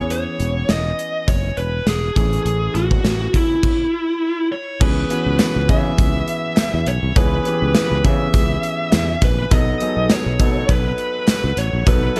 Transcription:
Already playing: E2 E3 B3 C#4 G#4 C#5
0.10 C#5, closed hi-hat
0.40 E1, closed hi-hat
0.69 E1 D#5, snare, closed hi-hat
0.99 closed hi-hat
1.28 F#1 C#5, kick, closed hi-hat
1.57 E1 B4, closed hi-hat
1.86 E1 G#4, snare, closed hi-hat
2.16 A1 E3 A3 C#4 G#4, kick, closed hi-hat
2.33 closed hi-hat
2.45 A1, closed hi-hat
2.74 A1 F#4, closed hi-hat
2.91 kick
3.04 A1, snare, closed hi-hat
3.34 E4, kick, closed hi-hat
3.63 kick, crash
4.52 C#5
4.80 C#2 E3 B3 C#4 G#4 B4, kick, crash
5.10 E3 B3 C#4 F#4, closed hi-hat
5.26 C#2
5.39 B4, snare, clap, closed hi-hat, tambourine
5.56 C#2
5.68 C#3 E3 B3 C#4 G#4 E5, kick, closed hi-hat
5.98 C#2, kick, closed hi-hat
6.28 closed hi-hat
6.57 snare, clap, closed hi-hat, tambourine
6.74 E2
6.86 B1 C#5, closed hi-hat
7.03 C2
7.16 C#2 E3 B3 C#4 G#4 B4, kick, closed hi-hat
7.45 E3 B3 C#4 G4, closed hi-hat
7.53 G#4
7.62 C#2
7.75 B4, snare, clap, closed hi-hat, tambourine
7.91 C#2
8.04 C#3 E3 B3 C#4 G#4 E5, kick, closed hi-hat
8.34 C#2, kick, closed hi-hat
8.63 closed hi-hat
8.92 E2, snare, clap, closed hi-hat, tambourine
9.22 A#1 B4, kick, closed hi-hat
9.51 B1 F#3 B3 D#4 A4 D#5, kick, closed hi-hat
9.80 F#3 B3 D#4 G#4, closed hi-hat
9.88 A4
9.97 B1
10.10 C#5, snare, clap, closed hi-hat, tambourine
10.26 B1
10.39 B2 F#3 B3 D#4 A4, kick, closed hi-hat
10.69 B1 B4, kick, closed hi-hat
10.98 closed hi-hat
11.28 snare, clap, closed hi-hat, tambourine
11.44 C#2
11.57 A1 C#5, closed hi-hat
11.73 A#1
11.86 B1 F#3 B3 D#4 A4 B4, kick, closed hi-hat
12.16 F#3 B3, closed hi-hat

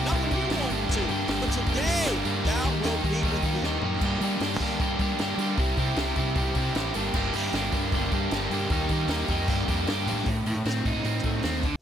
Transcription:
Already playing: C3 G3 C4 E4 G4
0.11 C2 C3 G3 C4 E4 G4, kick, open hi-hat
0.31 C3 G3 C4 E4, kick, open hi-hat
0.35 G4
0.49 A1 C3 G3 C4 E4, snare, open hi-hat
0.53 G4
0.70 G1 G2 D3 G3 A#3 D4 G4, open hi-hat
0.89 G1 G2 D3 G3 A#3 D4 G4, kick, crash
1.08 G2 D3 G3 A#3 D4 G4, open hi-hat
1.27 G1 G2 D3 G3 A#3 D4 G4, snare, open hi-hat
1.47 G2 D3 G3 A#3 D4 G4, kick, open hi-hat
1.67 G1 G2 D3 G3 A#3 D4 G4, kick, open hi-hat
1.86 G2 D3 G3 A#3 D4 G4, kick, open hi-hat
2.05 G1 G2 D3 G3 A#3 D4 G4, snare, open hi-hat
2.25 G2 D3 G3 A#3 D4 G4, open hi-hat
2.44 D#2 D#3 G3 A#3 D#4 G4, kick, open hi-hat
2.64 D#3 G3 A#3 D#4 G4, kick, open hi-hat
2.84 D#2 D#3 G3 A#3 D#4 G4, snare, open hi-hat
3.03 D#3 G3 A#3 D#4 G4, kick, open hi-hat
3.23 D#2 D#3 G3 A#3 D#4 G4, kick, open hi-hat
3.42 D#3 G3 A#3 D#4 G4, kick, open hi-hat
3.62 D#2 D#3 G3 A#3 D#4 G4, snare
3.82 F#2 D#3 G3 A#3 D#4 G4, floor tom
4.01 G2 D3 G3 A#3 D4 G4, kick, crash
4.21 G2 D3 G3 A#3 D4 G4, open hi-hat
4.40 G2 D3 G3 A#3 D4 G4, snare, open hi-hat
4.60 G2 D3 G3 A#3 D4 G4, kick, open hi-hat
4.80 G2 D3 G3 A#3 D4 G4, kick, open hi-hat
4.99 G2 D3 G3 A#3 D4 G4, kick, open hi-hat
5.19 G2 D3 G3 A#3 D4 G4, snare, open hi-hat
5.37 G2 D3 G3, open hi-hat
5.41 A#3 D4 G4
5.57 C2 C3 G3 C4 E4 G4, kick, open hi-hat
5.77 C3 G3 C4 E4 G4, kick, open hi-hat
5.96 C2 C3 G3 C4 E4 G4, snare, open hi-hat
6.16 C3 G3 C4 E4 G4, kick, open hi-hat
6.36 C2 C3 G3 C4 E4 G4, kick, open hi-hat
6.55 C3 G3 C4 E4 G4, kick, open hi-hat
6.75 A1 C3 G3 C4 E4 G4, snare, open hi-hat
6.94 G1 G2 D3 G3 A#3 D4 G4, open hi-hat
7.13 G1 G2 D3 G3 A#3 D4 G4, kick, crash
7.33 G2 D3 G3 A#3 D4 G4, open hi-hat
7.53 G1 G2 D3 G3 A#3 D4 G4, snare, open hi-hat
7.71 G2 D3 G3 A#3 D4 G4, kick, open hi-hat
7.92 G1 G2 D3 G3 A#3 D4 G4, kick, open hi-hat
8.12 G2 D3 G3 A#3 D4 G4, kick, open hi-hat
8.31 G1 G2 D3 G3 A#3 D4 G4, snare, open hi-hat
8.50 G2 D3 G3 A#3 D4, open hi-hat
8.54 G4
8.70 D#2 D#3 G3 A#3 D#4 G4, kick, open hi-hat
8.89 D#3 G3 A#3 D#4 G4, kick, open hi-hat
9.08 D#2 D#3 G3 A#3 D#4 G4, snare, open hi-hat
9.28 F2 D#3 G3 A#3 D#4 G4, kick, open hi-hat
9.47 G2 D3 G3 A#3 D4 G4, kick, open hi-hat
9.67 F2 G2 D3 G3 A#3 D4 G4, kick, open hi-hat
9.87 G2 D3 G3 A#3 D4 G4, snare, open hi-hat
10.06 G2 A2 D3 G3 A#3 D4 G4, open hi-hat
10.26 A2, kick, open hi-hat
10.46 A2, open hi-hat
10.56 A2
10.65 A2 C4, snare, open hi-hat
10.85 A2 D#4, kick, open hi-hat
10.96 A2
11.04 A2 C4, open hi-hat
11.24 A2 A3, kick, open hi-hat
11.43 D#2 C4, snare, open hi-hat
11.63 D2 D3, kick, open hi-hat

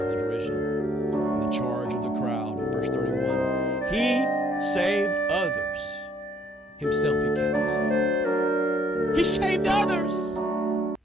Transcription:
Already playing: F#3 A#4
0.42 D2 A4
0.80 G4
1.12 F#3 A3 D4
1.17 F#4
1.84 F#3 A3 D4
2.56 C2 A4
3.10 C5
3.27 G3 C4 D#4
3.81 D5
3.97 D3 G3 C4 D#5
4.46 D#5
4.51 D5
6.83 D2 A4
7.36 C5
7.53 F#3 A3 D4 D5
7.90 C5
8.25 F#3 D4 A#4
8.95 D2 A4
9.31 G4
9.65 F#3 A3 D4 F#4
10.35 F#3 A3 D4

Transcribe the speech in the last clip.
of the derision and the charge of the crowd in verse 31. He saved others, himself he cannot save. He saved others.